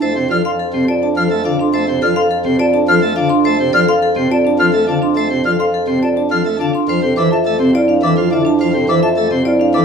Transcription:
0.02 F2 A3 C5
0.16 C3 C5
0.30 F3 A4 D5 F6
0.45 A4 F5 C6
0.59 A4
0.74 C3 C4
0.88 F4 D5 A5
1.02 D4 A5
1.17 F3 A4 F6
1.31 A3 A4
1.45 D3 F4 F5
1.59 D4 C6
1.74 A3 C5
1.88 C3 C5
2.02 F3 A4 D5 F6
2.16 A4 F5 C6
2.31 A4
2.45 C3 C4
2.59 F4 D5 A5
2.73 D4 A5
2.88 F3 A4 F6
3.02 A3 A4
3.16 D3 F4 F5
3.29 D4 C6
3.45 A3 C5
3.59 C3 C5
3.73 F3 A4 D5 F6
3.87 A4 F5 C6
4.02 A4
4.16 C3 C4
4.30 F4 D5 A5
4.45 D4 A5
4.59 F3 A4 F6
4.73 A3 A4
4.88 D3 F4 F5 A5
5.02 D4 C6
5.16 A3 C5
5.31 C3 C5
5.45 F3 A4 D5 F6
5.59 A4 F5 C6
5.74 A4
5.88 C3 C4
6.02 F4 D5 A5
6.16 D4 A5
6.31 F3 A4 F6
6.45 A3 A4
6.59 D3 F4 F5 A5
6.74 D4 C6
6.88 F2 F3 C5
7.02 C3 A4
7.16 E3 A4 C5 D6
7.31 F4 E5 A5
7.46 A3 A4
7.59 C3 C4
7.73 E4 D5 F5
7.88 D4 F5
8.03 E3 A4 D6
8.17 F3 F4
8.31 D3 E4 E5 F5
8.45 D4 A5
8.60 F3 C5
8.73 C3 A4
8.88 E3 A4 C5 D6
9.02 F4 E5 A5
9.17 A3 A4
9.31 C3 C4
9.45 E4 D5 F5
9.60 D4 F5
9.74 E3 A4 D6

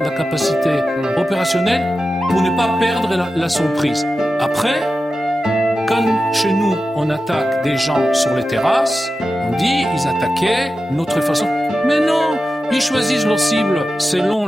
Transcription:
Already playing: C3
0.09 E4 C5 E5 G5
0.23 E4 C5 G5
0.40 C4 E4 G4 C5 D5 E5 G5
0.72 E4 C5 E5 G5
0.87 E4 C5 G5
1.03 E4 G4 C5 D5 E5 G5
1.34 E4 C5 E5 G5
1.50 E4 C5 G5
1.66 F2 A4 C5 F5
1.97 A4 C5 F5 G5
2.13 C5 F5
2.22 C6
2.28 C4 F4 A4 C5 F5 A5
2.59 A4 C5 F5
2.75 C5 F5
2.92 A4 C5 F5
3.23 A4 C5 F5
3.39 C5 F5
3.47 F5
3.55 D3 A4 D5 F5
3.86 A4 D5 F5
4.02 D5 F5
4.16 D4 F4 A4 D5 F5
4.50 A4 D5 F5
4.64 C5 D5 F5
4.80 A4 D5 F5
5.11 A4 D5 F5
5.28 D5 F5
5.43 A2 E4 A4 C#5 E5 A5
5.75 E4 A4 E5 G5 A5
5.91 E4 A4 A5
6.06 C#4 E4 A4 C#5 E5 A5
6.38 E4 A4 E5 A5
6.54 E4 A4 A5
6.71 E4 A4 C#5 E5 A5
7.01 E4 A4 E5 A5
7.17 E4 A4 A5
7.32 C3 E4 G4 C5 E5 G5
7.62 E4 C5 E5 G5
7.78 E4 C5 G5
7.94 C4 E4 G4 C5 D5 E5 G5
8.26 E4 C5 E5 G5
8.42 E4 C5 G5
8.57 E4 G4 C5 D5 E5 G5
8.88 E4 C5 E5 G5
9.05 E4 C5 G5
9.20 F2 A4 C5 F5
9.51 A4 C5 F5 G5
9.67 C5 F5
9.81 C4 F4 A4 C5 F5 A5
10.14 A4 C5 F5
10.30 C5 F5
10.46 A4 C5 F5
10.76 A4 C5 F5
10.92 C5 F5
11.07 D3 A4 D5 F5
11.39 A4 D5 F5
11.54 D5 F5
11.69 D4 F4 A4 D5 F5
12.01 A4 D5 F5
12.17 C5 D5 F5
12.31 A4 D5 F5
12.63 A4 D5 F5
12.70 C5
12.79 D5 F5
12.94 D3 A4 D5 F5
13.26 A4 D5 F5
13.41 D5 F5
13.56 D4 F4 A4 D5 F5
13.88 A4 D5 F5
14.03 D5 F5
14.18 A4 D5 F5

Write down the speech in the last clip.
la capacité hmm. opérationnelle pour ne pas perdre la, surprise. Après, quand chez nous, on attaque des gens sur les terrasses, on dit ils attaquaient notre façon. Mais non, ils choisissent leur cible selon